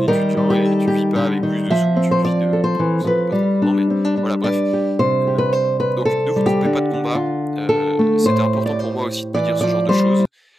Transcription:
0.08 D#3 G3 D#4 G4 A#4
0.37 G3
0.50 G4
0.65 A4
0.88 G4
1.16 D3 G4
1.43 D#3
1.70 F3 E5
1.96 C4
2.11 C5
2.25 D5
2.53 A4
2.64 C5
2.79 E3
3.04 F3 B4
3.32 G3
3.62 D4
3.90 C4
4.05 D4
4.17 D4
4.44 B4 D5
4.73 G4
4.99 C3 C5
5.27 G4
5.38 B4
5.53 C5
5.80 B4
6.05 A4
6.36 G3
6.46 G4
6.65 D3 D4
6.94 D4
7.15 F4
7.69 A4
7.99 A3
8.26 A2 C5
8.54 G4
8.66 D5
8.80 C5
9.34 E3 D5
9.61 F3 D5
9.89 G3 C5
10.20 E4

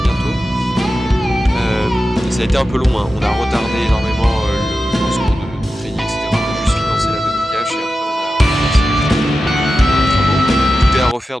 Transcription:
Already playing: E3 E4
0.04 B1 B2, kick, open hi-hat
0.09 B4
0.39 B1 E3
0.75 B1 F#3, snare, open hi-hat
0.79 A4
1.10 B1 F#4, kick
1.27 G4
1.45 B1 B3 B4, kick, open hi-hat
1.80 B1 F#4
1.97 A4
2.16 B1 B3, snare, open hi-hat
2.50 B1 E3, kick
2.84 C2 C3, kick, open hi-hat
3.20 C2 E3 G4
3.53 C2 G3, snare, open hi-hat
3.58 B4
3.89 C2 E4, kick
4.24 C2 C4 C5, kick, open hi-hat
4.58 C2 E4
4.92 B1 C4, snare, open hi-hat
5.28 A1 A2, kick
5.63 A1 A2, open hi-hat
5.97 A1 A3 B4
6.32 A1 C4 D5, snare, open hi-hat
6.67 A1 B4 E5, kick, snare
7.04 E4
7.37 B4
7.70 E4 B4
8.06 A3
8.40 D2 D3 A3 D4 D5, kick, crash
8.75 D2, kick
9.08 D2 D3 A3 D4, snare, crash
9.44 D2 D3 A3 D4 F#5
9.77 C2 C3 G3 C4, kick, crash
9.81 E5
10.14 G1
10.46 C2 C3 G3 C4 E5, snare, crash
10.82 C2 C3 G3 C4, kick

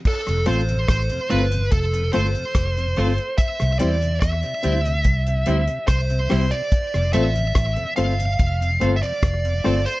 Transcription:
0.05 A4, kick, crash
0.27 F1 F2 C3, cross-stick, closed hi-hat
0.46 A1 A3 C4 F4 A4 C5, closed hi-hat
0.69 F2 C3, closed hi-hat
0.88 A1 C5, kick, cross-stick, closed hi-hat
1.10 F2 C3 A4 C5, closed hi-hat
1.30 G1 A3 C4 F4 A4 B4 C5, closed hi-hat
1.52 F2 C3, closed hi-hat
1.72 F1 A4, kick, closed hi-hat
1.94 F2 C3, closed hi-hat
2.13 G1 A3 C4 F4 A4 C5, closed hi-hat
2.35 F2 C3, closed hi-hat
2.55 F1, kick, cross-stick, closed hi-hat
2.77 F2 C3, closed hi-hat
2.96 G1 A3 C4 F4 A4 C5, cross-stick, open hi-hat
3.18 A4 C5, closed hi-hat
3.38 E5, kick, closed hi-hat
3.60 C2 C3, cross-stick, closed hi-hat
3.79 E2 G3 C4 E4 G4 C5 D5, closed hi-hat
4.02 C3, closed hi-hat
4.21 E2 E5, kick, cross-stick, closed hi-hat
4.43 C3 G4 C5, closed hi-hat
4.63 D2 G3 C4 E4 G4 C5, closed hi-hat
4.85 C3, closed hi-hat
5.04 C2, kick, closed hi-hat
5.27 C3, closed hi-hat
5.46 D2 G3 C4 E4 G4 C5, closed hi-hat
5.67 C3, closed hi-hat
5.87 C2 C5, kick, cross-stick, closed hi-hat
6.10 C3, closed hi-hat
6.29 C2 G3 C4 E4 G4 C5, cross-stick, open hi-hat
6.51 C3 D5, closed hi-hat
6.72 kick, closed hi-hat
6.94 F1 F2 C3, cross-stick, closed hi-hat
7.13 A1 A3 C4 F4 A4 C5 E5, closed hi-hat
7.35 F2 C3, closed hi-hat
7.55 A1, kick, cross-stick, closed hi-hat
7.76 F2 C3 A4 C5, closed hi-hat
7.96 G1 A3 C4 F4 A4 C5 F5, closed hi-hat
8.20 F2 C3, closed hi-hat
8.39 F1, kick, closed hi-hat
8.61 F2 C3, closed hi-hat
8.80 G1 A3 C4 F4 A4 C5, closed hi-hat
8.96 E5
9.03 F2 C3 D5, closed hi-hat
9.23 F1, kick, cross-stick, closed hi-hat
9.45 F2 C3, closed hi-hat
9.64 G1 A3 C4 F4 A4 C5, cross-stick, open hi-hat
9.86 A4 C5, closed hi-hat

